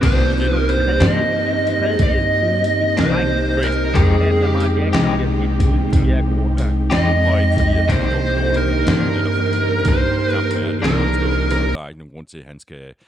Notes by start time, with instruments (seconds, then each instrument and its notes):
0.00 upright bass C2, clean electric guitar C3 D#3 A#3 D4, tonewheel organ A#3 C4 D#4 G4, kick, closed hi-hat, crash
0.05 lead electric guitar C5
0.56 lead electric guitar A#4
0.69 lead electric guitar C5, closed hi-hat
1.00 upright bass G2, clean electric guitar C3 D#3 A#3 D4, lead electric guitar D#5, snare, closed hi-hat
1.67 closed hi-hat
1.99 upright bass G2, lead electric guitar D#5, kick, closed hi-hat
2.64 closed hi-hat
2.97 upright bass C2, clean electric guitar C3 D#3 A#3 D4, lead electric guitar C5, snare, closed hi-hat
3.63 lead electric guitar A#4, closed hi-hat
3.94 upright bass F2, clean electric guitar F3 G#3 D#4 G4, tonewheel organ G#3 C4 D#4 G5, lead electric guitar G#4, kick, closed hi-hat
4.45 lead electric guitar G4
4.60 closed hi-hat
4.93 upright bass C2, clean electric guitar F3 G#3 D#4 G4, snare, closed hi-hat
5.60 kick, closed hi-hat
5.93 upright bass C2, kick, closed hi-hat
6.58 closed hi-hat
6.90 upright bass F2, clean electric guitar F3 G#3 D#4 G4, lead electric guitar D#5, snare, closed hi-hat
7.57 kick, closed hi-hat
7.88 upright bass C2, clean electric guitar C3 D#3 A#3 D4, tonewheel organ A#3 D4 D#4 G4, lead electric guitar C5, kick, closed hi-hat
8.54 lead electric guitar A#4, closed hi-hat
8.87 upright bass G2, clean electric guitar C3 D#3 A#3 D4, snare, closed hi-hat
8.91 lead electric guitar A#4
9.53 closed hi-hat
9.85 upright bass G2, kick, closed hi-hat
9.89 lead electric guitar C5
10.34 lead electric guitar A#4
10.51 closed hi-hat
10.82 upright bass C2, clean electric guitar C3 D#3 A#3 D4, lead electric guitar A#4, snare, closed hi-hat
11.51 lead electric guitar A#4, snare, closed hi-hat